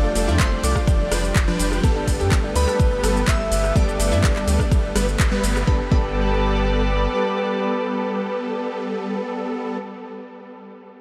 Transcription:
Already playing: F1 F3 G3 D4 A4 D5 G5 D6 G6
0.04 A3
0.15 F1 A3, open hi-hat, ride, shaker
0.28 F2 E4, shaker
0.39 F1 A3 C5 C6, kick, clap, ride, shaker
0.52 A3
0.63 C2 A3 D5 D6, open hi-hat, ride, shaker
0.76 F4, kick, cross-stick, shaker
0.87 F1, kick, ride, shaker
1.11 F1 F3 D4 B4, cross-stick, open hi-hat, ride, shaker
1.24 shaker
1.35 F1, kick, clap, ride, shaker
1.48 F3 D4 B4
1.59 F1, open hi-hat, ride, shaker
1.72 cross-stick, shaker
1.83 G1 G3 A3 B3 A4, kick, ride, shaker
1.96 D4
2.08 G1 D4, kick, open hi-hat, ride, shaker
2.20 G2 G4, shaker
2.32 G1 D4, kick, clap, ride, shaker
2.44 D4
2.56 D2 D4 B4 B5, open hi-hat, ride, shaker
2.68 A4, cross-stick, shaker
2.80 G1, kick, ride, shaker
3.03 G1 G3 B3 A4, cross-stick, open hi-hat, ride, shaker
3.17 shaker
3.28 G1 E5 E6, kick, clap, ride, shaker
3.51 G1, open hi-hat, ride, shaker
3.64 cross-stick, shaker
3.75 G1 G3 B3 G4 A4 D5 D6, kick, ride, shaker
3.88 G3, shaker
3.99 G1 G3, open hi-hat, ride, shaker
4.12 G2 E4, shaker
4.24 G1 G3, kick, clap, ride, shaker
4.36 G3, clap
4.47 D2 G3, open hi-hat, ride, shaker
4.60 D4, kick, cross-stick, shaker
4.72 G1, kick, ride, shaker
4.96 G1 G3 B3 B4, cross-stick, open hi-hat, ride, shaker
5.09 shaker
5.19 G1, kick, clap, ride, shaker
5.32 G3 B3 B4
5.43 G1, open hi-hat, ride, shaker
5.56 cross-stick, shaker
5.67 G1 G3 B3 D4 G4 A4 B4 D5 B5, kick
5.91 G1 G3 B3 D4 A4 B4 B5, kick

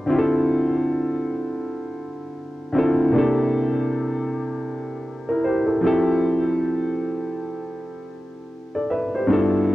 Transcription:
0.06 D3 C4 E4
0.10 F4 G4
0.18 A4
2.72 D3 C4 E4
2.76 F4 A4
3.12 C3 A#3 D4 E4
3.17 G4 A4
5.29 E4 A#4
5.44 G4 C5
5.66 E4 A4
5.81 F3 C4 E4
5.85 G4 A4
8.75 A4 D5
8.90 B4 E5
9.15 G4 C5
9.27 G2 B3 D4 E4
9.32 F4 A4

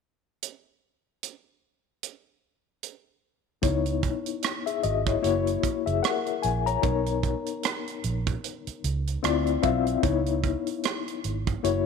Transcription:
0.42 closed hi-hat
1.23 closed hi-hat
2.03 closed hi-hat
2.83 closed hi-hat
3.62 C#2 B3 D#4 E4 C#5, kick, closed hi-hat
3.86 closed hi-hat
4.03 kick, closed hi-hat
4.26 closed hi-hat
4.43 cross-stick, closed hi-hat
4.66 G#4 E5, closed hi-hat
4.83 G#1 F#4 D#5, closed hi-hat
5.06 E4 C#5, kick, cross-stick, closed hi-hat
5.22 F#1 A#3 E4 F#4 C#5, closed hi-hat
5.47 closed hi-hat
5.63 kick, closed hi-hat
5.86 F#1 G#4 E5, closed hi-hat
6.03 A#4 F#5, cross-stick, closed hi-hat
6.26 closed hi-hat
6.42 A#1 G#5, closed hi-hat
6.66 C#5 A#5, closed hi-hat
6.82 B1 B3 D#4 A#4 C#5, kick, closed hi-hat
7.06 closed hi-hat
7.23 kick, closed hi-hat
7.46 closed hi-hat
7.63 cross-stick, closed hi-hat
7.87 closed hi-hat
8.04 A#1, closed hi-hat
8.27 kick, closed hi-hat
8.44 closed hi-hat
8.67 muted fingered electric bass stroke, closed hi-hat
8.84 C#2, closed hi-hat
9.07 closed hi-hat
9.23 D2 C4 E4 F4 D5, cross-stick, closed hi-hat
9.47 closed hi-hat
9.63 B1 C4 F4 E5 F5, kick, closed hi-hat
9.87 closed hi-hat
10.03 C#2 B3 D#4 E4 C#5, kick, closed hi-hat
10.26 closed hi-hat
10.44 kick, closed hi-hat
10.67 closed hi-hat
10.84 cross-stick, closed hi-hat
11.08 closed hi-hat
11.24 G#1, closed hi-hat
11.47 kick, closed hi-hat
11.63 F#1 A#3 E4 F#4 C#5, closed hi-hat

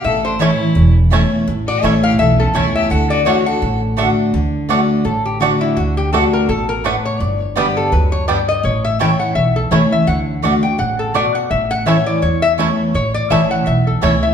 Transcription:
0.04 A1 A2 A4 E5
0.25 D4 C5
0.39 E3 A3 C#4 E4 C#5 A5
0.59 C#4 E4
0.75 E1 E2
1.10 E3 A3 C#4 E4 C#5 A5
1.47 A1 A2
1.67 F#4 D5
1.82 A1 E3 A3 C#4 E4 A4 C#5 E5 A5
2.03 G4 F5
2.19 B1 E2 A4 E5
2.38 C#4 A4
2.54 C#2 E3 A3 C#4 E4 C#5 A5
2.75 G4 E5
2.90 D2 D3 A4 F#5
3.10 F#4 D5
3.25 D3 A3 D4 F#4 C#5 D5 F#5
3.45 D4 F#4 A4 F#5
3.62 A1 A2
3.97 D3 A3 D4 F#4 D5 F#5
4.34 D2 D3
4.69 D3 A3 D4 F#4 D5 F#5
5.05 A1 A2 A4
5.25 G4
5.40 D3 A3 D4 F#4 D5 F#5
5.61 E4
5.77 D2 D3 F#4
5.97 G4
6.13 D3 A3 D4 F#4 A4 D5 F#5
6.33 A#4
6.49 A1 B2 A4
6.69 A#4
6.84 A2 A3 D4 F#4 B4 D5 F#5
7.05 C#5
7.20 G1 G2 D5
7.41 C#5
7.56 D3 G3 B3 D4 G4 B4 D5 G5
7.77 A4
7.92 D2 F#2 B4
8.12 C#5
8.28 G2 G3 B3 D4 G4 D5 G5
8.49 D#5
8.63 A1 A2 C#5
8.85 E5
8.99 E3 A3 C#4 E4 C#5 G5 A5
9.20 F#5
9.35 B1 E2 E5
9.56 A4
9.71 C#2 E3 A3 C#4 E4 C#5 A5
9.91 C#4 E4 E5
10.07 D2 D3 F#5
10.42 D3 A3 D4 F#4 D5 F#5
10.62 D4 F#4 G5
10.78 A1 C#3 F#5
10.99 A4
11.14 B2 A3 D4 F#4 D5 F#5
11.35 F#5
11.51 A1 A2 E5
11.71 F#5
11.86 E3 A3 C#4 E4 C#5 E5 A5
12.06 D5
12.22 E2 C#5
12.42 E5
12.58 E3 A3 C#4 E4 C#5 A5
12.94 A1 A2 C#5
13.14 D5
13.30 A1 E3 A3 C#4 E4 C#5 E5 A5
13.51 F#5
13.66 B1 E2 E5
13.87 A4
14.01 C#2 E3 A3 C#4 E4 C#5 A5
14.23 E5

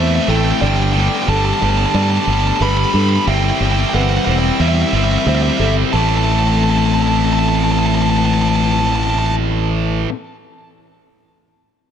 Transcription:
Already playing: E2 A2 E3 A3 C4 E4 A4 C5
0.08 E5
0.15 E5
0.23 E5
0.27 A1 A2 E3 A3 C4 E4 A4 G5
0.36 G5
0.45 G5
0.52 G5
0.60 G1 G2 D3 G3 A3 B3 D4 G4 D5 G5
0.67 G5
0.76 G5
0.83 G5
0.93 G2 D3 G3 B3 D4 G4 G5
1.00 G5
1.08 G5
1.16 G5
1.23 G5
1.27 G1 G2 D3 G3 B3 D4 G4 A4 A5
1.37 A5
1.45 A5
1.54 A5
1.60 G1 G2 D3 G3 B3 D4 G4 B4 A5
1.70 A5
1.77 A5
1.86 A5
1.94 G2 D3 G3 B3 D4 G4 D5 A5
2.03 A5
2.10 A5
2.17 A5
2.25 G1 G2 D3 G3 B3 D4 G4 A5
2.33 A5
2.40 A5
2.47 A5
2.56 G1 A5
2.61 G2 D3 G3 B3 D4 G4 B4 B5
2.70 B5
2.77 B5
2.85 B5
2.94 G2 D3 G3 B3 D4 G4 A4 B5
3.00 B5
3.09 B5
3.16 B5
3.26 G1 C3 E3 G3 C4 E4 G4 E5 G5
3.35 G5
3.43 G5
3.50 G5
3.58 G1 C3 G3 C4 E4 G4 G5
3.66 G5
3.72 G5
3.80 G5
3.89 C3 G5
3.94 G1 G3 C4 E4 G4 B4 F#5
4.02 F#5
4.10 F#5
4.18 F#5
4.25 E1 C3 G3 C4 E4 C5 F#5
4.29 G4 F#5
4.39 G5
4.59 E2 C3 G3 C4 E4 G4 E5
4.68 E5
4.75 E5
4.82 E5
4.89 G1 C3 E5
4.94 G3 C4 E4 G4 E5
5.04 E5
5.12 E5
5.18 E5
5.26 D2 C3 G3 C4 E4 G4 C5 E5
5.35 E5
5.42 E5
5.50 E5
5.57 G1 C3 G3 C4 E4 G4 A4 E5
5.66 E5
5.93 A1 A2 E3 A3 C4 E4 A4 A5
5.97 A4 A5
6.09 A5
6.17 A5
6.24 A5
6.31 A5
6.39 A5
6.48 A5
6.55 A5
6.63 A5
6.70 A5
6.78 A5
6.86 A5
6.94 A5
7.02 A5
7.08 A5
7.16 A5
7.25 A5
7.33 A5
7.39 A5
7.49 A5
7.56 A5
7.64 A5
7.71 A5
7.79 A5
7.86 A5
7.95 A5
8.02 A5
8.10 A5
8.17 A5
8.25 A5
8.34 A5
8.42 A5
8.49 A5
8.56 A5
8.64 A5
8.72 A5
8.79 A5
8.87 A5
8.96 A5
9.03 A5
9.10 A5
9.19 A5
9.26 A5

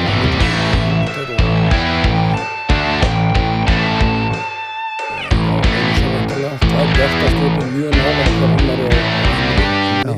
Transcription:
0.07 A1 A2 E3, mid tom
0.24 C2 C3 G3, floor tom
0.39 A1 A2 E3 A3 E5, kick, crash, china
0.73 A1 A2 E3, kick
1.06 china
1.39 A1 A2 E3, kick
1.71 E2 E3 B3 E4 G5, kick, china
2.04 A1 A2 E3, kick
2.30 G5 A5
2.37 china
2.69 D2 D3 A3 D4, kick
3.01 A1 A2 E3 G5, kick, snare, china
3.35 A1 A2 E3, kick
3.67 A1 A2 E3 A3 A5, kick, china
4.00 A1 A2 E3, kick
4.33 china
4.99 china
5.31 A1 A2 E3, kick
5.63 A1 A2 E3 A3, kick, china
5.96 A1 A2 E3, kick
6.29 china
6.62 A1 A2 E3, kick
6.95 E2 E3 B3 E4, kick, china
7.28 A1 A2 E3, kick
7.60 china
7.93 D2 D3 A3 D4, kick
8.26 A1 A2 E3, kick, snare, china
8.59 A1 A2 E3, kick
8.91 A1 A2 E3 A3, kick, china
9.24 C2 C3 G3 C4, kick
9.57 G2 G3 D4 G4, kick, china

